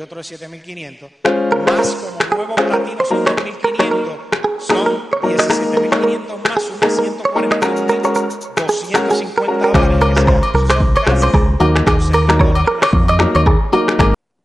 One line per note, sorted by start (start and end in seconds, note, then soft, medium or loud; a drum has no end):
1.25 1.63 G#3 medium
1.25 1.63 C#4 medium
1.25 1.63 F4 medium
1.25 1.63 C5 loud
1.25 finger snap medium
1.25 cross-stick medium
1.52 1.63 A#4 medium
1.66 1.85 G#3 medium
1.66 1.86 C#4 medium
1.66 1.86 F4 medium
1.66 1.86 C5 medium
1.66 1.75 C5 medium
1.66 finger snap medium
1.66 cross-stick medium
1.79 1.97 A#4 medium
2.20 finger snap medium
2.20 cross-stick loud
2.32 2.42 G#4 medium
2.57 2.78 G#3 medium
2.57 2.78 C#4 medium
2.57 2.78 F4 medium
2.57 2.69 G#4 medium
2.57 2.79 C5 medium
2.57 finger snap medium
2.57 cross-stick medium
2.74 2.81 A#4 medium
3.00 3.08 C5 medium
3.10 3.31 F#3 medium
3.10 3.32 A#3 medium
3.10 3.32 D#4 medium
3.10 3.32 A#4 medium
3.26 3.34 C#5 medium
3.26 finger snap medium
3.26 cross-stick medium
3.37 finger snap medium
3.37 cross-stick medium
3.64 3.75 A#4 medium
3.79 3.98 F#3 medium
3.79 3.98 A#3 medium
3.79 3.98 D#4 medium
3.79 3.98 A#4 medium
3.79 3.87 C#5 medium
3.79 finger snap medium
3.79 cross-stick medium
3.91 4.10 A#4 medium
4.32 finger snap medium
4.32 cross-stick loud
4.44 4.55 G#4 medium
4.69 4.91 F#3 medium
4.69 4.91 A#3 medium
4.69 4.91 D#4 medium
4.69 4.81 G#4 medium
4.69 4.91 A#4 medium
4.69 finger snap medium
4.69 cross-stick medium
4.86 4.94 A#4 medium
5.13 5.20 C#5 medium
5.23 5.48 F#3 medium
5.23 5.48 A#3 medium
5.23 5.48 D#4 medium
5.23 5.48 A#4 medium
5.39 5.47 D#5 medium
5.39 finger snap medium
5.39 cross-stick medium
5.50 5.88 G#3 medium
5.50 5.88 A#3 medium
5.50 5.88 D#4 medium
5.50 5.88 A#4 medium
5.50 finger snap medium
5.50 cross-stick medium
5.77 5.88 A#4 medium
5.91 6.10 G#3 medium
5.91 6.10 A#3 medium
5.91 6.11 D#4 medium
5.91 6.11 A#4 medium
5.91 6.00 C#5 medium
5.91 finger snap medium
5.91 cross-stick medium
6.04 6.22 A#4 medium
6.45 finger snap medium
6.45 cross-stick loud
6.57 6.67 G#4 medium
6.82 7.03 G#3 medium
6.82 7.03 A#3 medium
6.82 7.04 D#4 medium
6.82 6.94 G#4 medium
6.82 7.04 A#4 medium
6.82 finger snap medium
6.82 cross-stick medium
6.99 7.06 A#4 medium
7.25 7.33 C#5 medium
7.35 7.56 G#3 medium
7.35 7.57 A#3 medium
7.35 7.57 D#4 medium
7.35 7.57 A#4 medium
7.51 7.59 D#5 medium
7.51 finger snap medium
7.51 cross-stick medium
7.62 8.00 G#3 medium
7.62 8.00 C#4 medium
7.62 8.00 F#4 medium
7.62 8.01 A#4 loud
7.62 finger snap medium
7.62 cross-stick medium
7.62 shaker medium
7.76 shaker medium
7.88 8.00 A#4 medium
7.88 shaker soft
8.04 8.23 G#3 medium
8.04 8.23 C#4 medium
8.04 8.23 F#4 medium
8.04 8.23 A#4 medium
8.04 8.13 C#5 medium
8.04 shaker medium
8.15 8.34 A#4 medium
8.15 shaker medium
8.30 shaker soft
8.41 shaker medium
8.57 finger snap medium
8.57 cross-stick loud
8.57 shaker medium
8.68 8.80 G#4 medium
8.68 shaker medium
8.84 shaker soft
8.94 9.16 G#3 medium
8.94 9.16 C#4 medium
8.94 9.16 F#4 medium
8.94 9.06 F#4 medium
8.94 9.16 A#4 medium
8.94 finger snap medium
8.94 cross-stick medium
8.94 shaker medium
9.10 9.19 G#4 medium
9.10 shaker medium
9.38 9.45 A#4 medium
9.48 9.73 G#3 medium
9.48 9.73 C#4 medium
9.48 9.73 F#4 medium
9.48 9.73 A#4 medium
9.64 9.72 A#4 medium
9.74 10.39 C#2 loud
9.74 10.13 G#3 medium
9.74 10.13 C#4 medium
9.74 10.13 F4 medium
9.74 9.86 G#4 medium
9.74 10.13 C5 loud
9.74 finger snap medium
9.74 kick loud
9.74 cross-stick medium
9.74 high agogo medium
10.01 10.12 A#4 medium
10.01 high agogo medium
10.16 10.35 G#3 medium
10.16 10.35 C#4 medium
10.16 10.35 F4 medium
10.16 10.25 A#4 medium
10.16 10.35 C5 medium
10.16 finger snap medium
10.16 cross-stick medium
10.27 10.39 C5 medium
10.27 kick medium
10.27 low woodblock medium
10.43 high agogo medium
10.54 10.94 C2 medium
10.54 10.65 A#4 medium
10.70 10.78 C5 medium
10.70 finger snap medium
10.70 cross-stick loud
10.70 high agogo medium
10.80 kick loud
10.96 11.04 C#5 medium
10.96 high agogo medium
11.07 11.27 C2 medium
11.07 11.28 G#3 medium
11.07 11.28 C#4 medium
11.07 11.28 F4 medium
11.07 11.28 C5 medium
11.07 finger snap medium
11.07 cross-stick medium
11.22 11.31 C5 medium
11.22 high agogo medium
11.34 11.54 C#2 loud
11.34 11.45 G#4 medium
11.34 kick loud
11.34 low woodblock medium
11.60 11.80 D#2 loud
11.60 11.81 F#3 medium
11.60 11.81 A#3 medium
11.60 11.81 D#4 medium
11.60 11.72 F#4 medium
11.60 11.81 A#4 medium
11.60 high agogo medium
11.76 finger snap medium
11.76 cross-stick medium
11.87 12.62 D#2 loud
11.87 11.98 G#4 medium
11.87 finger snap medium
11.87 kick loud
11.87 cross-stick medium
11.87 high agogo medium
12.13 12.25 A#4 medium
12.13 high agogo medium
12.28 12.47 F#3 medium
12.28 12.47 A#3 medium
12.28 12.48 D#4 medium
12.28 12.48 A#4 medium
12.28 12.37 A#4 medium
12.28 finger snap medium
12.28 cross-stick medium
12.39 12.51 C#5 medium
12.39 kick medium
12.39 low woodblock medium
12.55 high agogo medium
12.68 12.78 A#4 medium
12.82 12.90 C#5 medium
12.82 finger snap medium
12.82 cross-stick loud
12.82 high agogo medium
12.93 13.25 F2 loud
12.93 kick loud
13.08 13.17 D#5 medium
13.08 high agogo medium
13.19 13.40 F#3 medium
13.19 13.40 A#3 medium
13.19 13.41 D#4 medium
13.19 13.41 A#4 medium
13.19 finger snap medium
13.19 cross-stick medium
13.35 13.55 D#2 medium
13.35 13.43 C#5 medium
13.35 high agogo medium
13.46 13.58 G#4 medium
13.46 kick loud
13.46 low woodblock medium
13.72 13.97 F#3 medium
13.72 13.97 A#3 medium
13.72 13.97 D#4 medium
13.72 13.84 F#4 medium
13.72 13.98 A#4 medium
13.72 high agogo medium
13.88 finger snap medium
13.88 cross-stick medium
13.99 14.14 G#1 loud
13.99 14.14 G#3 medium
13.99 14.14 A#3 medium
13.99 14.14 D#4 medium
13.99 14.11 G#4 medium
13.99 14.14 A#4 loud
13.99 finger snap medium
13.99 kick loud
13.99 cross-stick medium
13.99 high agogo medium